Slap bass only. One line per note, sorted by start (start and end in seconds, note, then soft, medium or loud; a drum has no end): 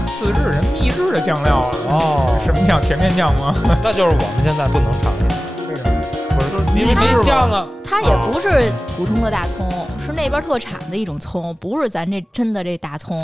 0.25 0.32 A#1 medium
0.35 0.56 F#1 loud
0.80 0.87 A#1 medium
1.45 1.58 D#2 loud
1.72 muted slap bass stroke soft
1.90 1.97 D#3 medium
2.00 muted slap bass stroke medium
2.18 2.25 D#2 loud
2.45 2.53 D#2 loud
2.55 2.76 G#1 loud
2.83 muted slap bass stroke medium
3.00 3.08 G#1 medium
3.28 3.35 G#2 loud
3.55 3.63 A1 medium
3.65 3.79 A#1 loud
3.93 muted slap bass stroke medium
4.11 4.18 A#2 loud
4.20 muted slap bass stroke soft
4.38 4.45 A#1 loud
4.65 4.75 A#1 loud
4.75 4.96 F#1 loud
5.03 muted slap bass stroke medium
5.20 5.28 A#1 loud
5.85 5.99 D#2 loud
6.13 muted slap bass stroke medium
6.31 6.38 D#3 medium
6.41 muted slap bass stroke medium
6.58 6.66 D#2 loud
6.86 6.93 D#2 loud
6.95 7.16 F2 loud
7.23 muted slap bass stroke soft
7.41 7.48 F2 medium
8.06 8.19 A#1 loud
8.33 muted slap bass stroke soft
8.51 8.58 A#2 loud
8.61 8.74 A#2 loud
8.88 muted slap bass stroke soft
9.06 9.13 A#2 loud
9.16 9.37 F#1 loud
9.88 9.96 A#1 medium
9.99 10.12 C#2 loud
10.16 10.24 D2 medium
10.26 10.39 D#2 loud
10.54 muted slap bass stroke medium
10.71 10.78 D#3 medium
10.81 10.94 D#3 loud
11.09 muted slap bass stroke soft
11.26 11.34 D#3 medium
11.36 11.57 G#1 loud
12.09 12.16 G#2 loud
12.36 12.44 G1 medium